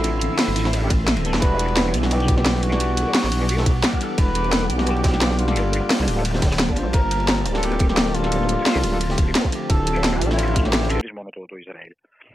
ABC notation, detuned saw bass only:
X:1
M:4/4
L:1/16
Q:"Swing 16ths" 1/4=174
K:Ephr
V:1 name="Detuned saw bass" clef=bass
A,,,3 z2 G,,, A,,,6- A,,, D,,,2 F,,, | E,,,6 B,,,6 B,,,4- | B,,,3 z2 A,,, B,,,6 z4 | E,,,6 B,,,6 B,,,4 |
G,,,3 z2 C,, D,,,6- D,,, G,,,2 _B,,, | G,,,6 D,,,6 D,,,4- | D,,,3 z2 C,, D,,,6 z4 | D,,,6 A,,,6 A,,,4 |]